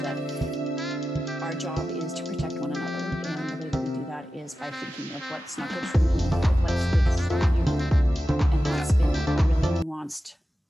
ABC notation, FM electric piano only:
X:1
M:4/4
L:1/16
Q:1/4=122
K:F
V:1 name="FM electric piano"
[D,CFAd]12- [D,CFAd]2 [F,CFAe]2- | [F,CFAe]12- [F,CFAe]2 [C,CGBe]2 | z16 | [F,CFAe]2 z [F,CFAd] z2 [F,CFAe] z2 [F,CFAe] z [F,CFAe] z2 [D,CFAc] z |
[D,CFAd]2 z [D,CFAc] z2 [D,CFAd] z2 [D,CFAd] z [D,CFAd] z2 [F,CFAd] z |]